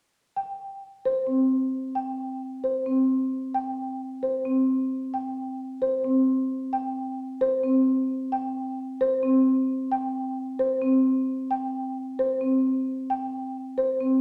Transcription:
0.36 0.66 G5 medium
1.05 1.35 C5 medium
1.27 1.57 C4 medium
1.95 2.25 G5 medium
2.64 2.93 C5 medium
2.86 3.16 C4 medium
3.54 3.84 G5 medium
4.23 4.52 C5 medium
4.45 4.75 C4 medium
5.14 5.43 G5 medium
5.82 6.11 C5 medium
6.04 6.34 C4 medium
6.73 7.02 G5 medium
7.41 7.71 C5 medium
7.63 7.93 C4 medium
8.32 8.62 G5 medium
9.01 9.30 C5 medium
9.23 9.52 C4 medium
9.92 10.21 G5 medium
10.59 10.89 C5 medium
10.82 11.11 C4 medium
11.51 11.80 G5 medium
12.19 12.48 C5 medium
12.41 12.71 C4 medium
13.10 13.39 G5 medium
13.78 14.07 C5 medium
14.00 14.21 C4 medium

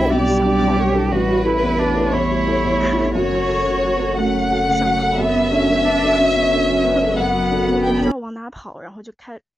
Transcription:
0.00 1.08 B1 soft
0.00 1.13 B1 medium
0.00 0.11 B2 soft
0.00 0.28 G3 soft
0.00 1.11 G3 medium
0.00 0.44 D4 soft
0.00 0.13 E4 medium
0.00 3.14 E4 medium
0.00 0.45 G4 soft
0.00 1.06 D5 soft
0.10 0.37 B2 soft
0.10 1.13 G4 medium
0.10 0.77 D5 medium
0.28 0.54 G3 soft
0.44 0.59 D4 soft
0.44 0.59 G4 soft
0.62 0.88 B2 soft
0.77 1.04 G3 soft
0.77 0.95 C#5 medium
0.94 1.09 D4 soft
0.94 1.09 G4 soft
0.94 1.11 A4 medium
1.10 3.16 A1 medium
1.10 3.11 A1 medium
1.10 5.18 A3 soft
1.10 1.45 F#4 medium
1.10 2.12 B4 medium
1.10 5.18 C#5 medium
1.28 1.55 G3 soft
1.45 1.60 E4 soft
1.45 1.80 E4 soft
1.45 1.60 A4 soft
1.63 1.89 E2 soft
1.79 2.06 G3 soft
1.79 2.14 D4 medium
1.96 2.11 E4 soft
1.96 2.11 A4 soft
2.11 2.40 E2 soft
2.11 3.14 E4 medium
2.11 3.12 C#5 medium
2.30 2.57 G3 soft
2.47 2.62 E4 soft
2.47 2.62 A4 soft
2.64 2.91 E2 soft
2.82 3.08 G3 soft
2.99 3.13 E4 soft
2.99 3.13 A4 soft
3.14 8.12 F#1 medium
3.14 5.15 F#2 medium
3.14 8.12 F#4 medium
3.14 4.20 F#4 medium
3.14 4.15 C#5 medium
3.32 3.59 F#3 soft
3.48 3.64 F#4 soft
3.48 3.64 A4 soft
3.66 3.93 C#3 soft
3.84 4.11 F#3 soft
4.01 4.16 F#4 soft
4.01 4.16 A4 soft
4.17 4.45 C#3 soft
4.17 5.21 A3 medium
4.17 5.16 F#5 medium
4.34 4.61 F#3 soft
4.51 4.67 F#4 soft
4.51 4.67 A4 soft
4.68 4.95 C#3 soft
4.84 5.11 F#3 soft
5.01 5.16 F#4 soft
5.01 5.17 A4 soft
5.18 7.13 F#2 medium
5.18 8.12 B3 soft
5.18 5.52 B3 medium
5.18 8.12 B4 medium
5.18 7.17 E5 loud
5.35 5.61 B3 soft
5.52 5.87 C#4 medium
5.52 5.66 D4 soft
5.52 5.67 A4 soft
5.67 5.94 F#3 soft
5.85 6.11 B3 soft
5.85 6.19 D4 medium
6.02 6.17 D4 soft
6.02 6.17 A4 soft
6.18 6.44 F#3 soft
6.18 7.17 C#4 soft
6.35 6.61 B3 soft
6.51 6.66 D4 soft
6.51 6.66 A4 soft
6.69 6.95 F#3 soft
6.85 7.11 B3 soft
7.02 7.16 D4 soft
7.02 7.17 A4 soft
7.17 8.12 F#2 medium
7.17 8.12 B3 medium
7.17 7.84 F#5 medium
7.34 7.61 F#3 soft
7.51 7.66 D4 soft
7.51 7.66 A4 soft
7.67 7.94 B3 soft
7.83 8.10 F#3 soft
7.83 8.00 G5 medium
7.99 8.12 D4 soft
7.99 8.12 A4 soft
7.99 8.12 B5 medium

